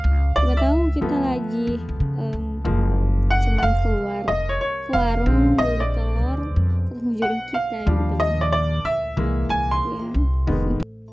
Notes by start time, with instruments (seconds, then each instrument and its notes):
Already playing: upright piano F5
0.04 upright bass C#2
0.36 upright bass C#2, upright piano D5
0.57 upright piano E5
1.01 upright bass D2, upright piano F3 A3 B3
1.67 upright bass E2
1.89 upright bass C#2
2.00 upright bass C#3
2.33 upright bass C#2
2.64 upright bass F#1, upright piano F3 G#3 A#3
3.30 upright piano F#5
3.58 upright piano F#5
3.63 upright bass F1, upright piano F5
4.28 upright bass F1, upright piano D#5
4.49 upright piano C#5
4.61 upright piano C#5
4.93 upright bass F1, upright piano F5
5.26 upright bass A#1, upright piano D3 G#3 C4
5.58 upright bass A#1, upright piano D#5
5.80 upright piano D5
6.24 upright bass D2
6.56 upright bass F2
7.22 upright piano F#5
7.54 upright piano F5
7.86 upright bass D#2, upright piano F3 G3 D4
8.20 upright piano D#5
8.41 upright piano D5
8.52 upright piano D5
8.85 upright bass D2, upright piano E5
9.17 upright bass C2, upright piano E3 G#3 A#3
9.49 upright bass C2, upright piano G#5
9.71 upright piano C6
10.14 upright bass C2
10.47 upright bass F1, upright piano D#3 G#3 B3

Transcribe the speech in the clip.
Siapa tahu kita lagi um, cuman keluar ke warung beli telur ketemu jodoh kita gitu kan. Ya.